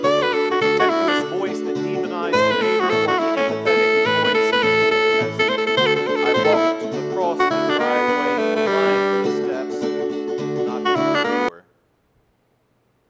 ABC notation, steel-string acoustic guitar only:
X:1
M:4/4
L:1/8
Q:"Swing" 1/4=209
K:D
V:1 name="Steel-string acoustic guitar"
[D,A,DFA] [DFA] [A,DFA] [DFA] [D,A,DFA] [DFA] [A,DFA] [DFA] | [D,A,DFA] [DFA] [A,DFA] [DFA] [D,A,DFA] [DFA] [A,DFA] [DFA] | [A,,E,A,CEA] [A,CEA] [A,CEA] [A,CEA] [A,,E,A,CEA] [A,CEA] [A,CEA] [A,CEA] | [A,,E,A,CEA] [A,CEA] [A,CEA] [A,CEA] [A,,E,A,CEA] [A,CEA] [A,CEA] [A,CEA] |
[A,,E,A,CEA] [A,CEA] [A,C] [A,CEA] [A,,E,A,CEA] [A,CEA] [A,CEA] [A,CEA] | [D,A,DFA] [DFA] [A,DFA] [DFA] [A,,E,A,CEA] [A,CEA] [A,CEA] [A,CEA] | [D,A,DFA] [DFA] [A,DFA] [DFA] [D,A,DFA] [DFA] [A,DFA] [DFA] | [G,DGB] [DGB] [G,DGB] [DGB] [G,DGB] [DGB] [G,DGB] [DGB] |
[D,A,DFA] [DFA] [A,DFA] [DFA] [D,A,DFA] [DFA] [A,DFA] [DFA] | [D,A,DFA] [DFA] [A,DFA] [DFA] [D,A,DFA] [DFA] [A,DFA] [FA] |]